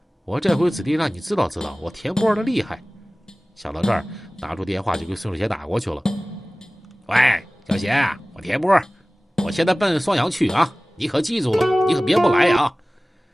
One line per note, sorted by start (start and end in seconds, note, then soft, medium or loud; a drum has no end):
0.48 riq soft
1.05 riq soft
1.61 riq soft
2.17 riq medium
3.28 riq soft
3.83 riq soft
4.38 riq soft
4.94 riq soft
6.05 riq soft
6.61 riq soft
7.16 riq soft
7.71 riq soft
8.83 riq soft
9.38 riq medium
9.94 riq soft
10.49 riq soft
11.53 11.60 A4 medium
11.61 12.16 F#4 medium
12.16 12.56 F4 medium